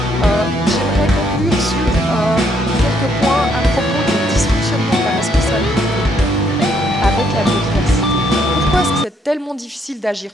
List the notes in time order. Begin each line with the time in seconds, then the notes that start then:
Already playing: B1 B2
0.23 E2 E3, kick, open hi-hat
0.66 G1 G2, snare, open hi-hat
0.95 kick
1.09 G1 G2, kick, open hi-hat
1.38 G1 G2
1.51 B1 B2, snare, open hi-hat
1.67 snare
1.87 kick
1.94 E2 E3, kick, open hi-hat
2.36 B1 B2, snare, open hi-hat
2.66 snare
2.73 snare
2.79 A1 A2 E3, kick, open hi-hat
3.08 A2 E3
3.21 D2 A2 F#3 F#5, snare, open hi-hat
3.51 A2 E3 E5
3.64 E2 A2 E3, kick, open hi-hat
3.78 C#5
3.91 A2 E3 C#5
4.06 G2 A2 F#3, snare, open hi-hat
4.34 A2 E3, kick
4.49 A2 E3, kick, open hi-hat
4.78 A2 E3
4.91 E2 A2 F#3 F#5, snare, open hi-hat
5.18 A2 E3 E5, muted picked electric bass stroke
5.34 C#2 A2 E3, kick, open hi-hat
5.47 C#5
5.61 A2 E3 A4
5.74 A1 A2 F#3, snare, open hi-hat
6.05 A2 E3, muted picked electric bass stroke, kick
6.18 G1 G2 D3, kick, open hi-hat
6.47 G2 D3
6.59 F#1 G2 E3 G5, snare, open hi-hat
6.90 G2 D3
7.04 G1 G2 D3, kick, open hi-hat
7.18 A5
7.33 G2 D3
7.45 A1 G2 E3 D6, snare, open hi-hat
7.74 G2 D3, kick
7.88 B1 G2 D3, kick, open hi-hat
8.03 D6
8.17 G2 D3
8.29 D2 G2 E3 D6, snare, open hi-hat
8.46 snare
8.59 G2 D3
8.67 kick
8.73 F#2 G2 D3, kick, open hi-hat
9.01 G2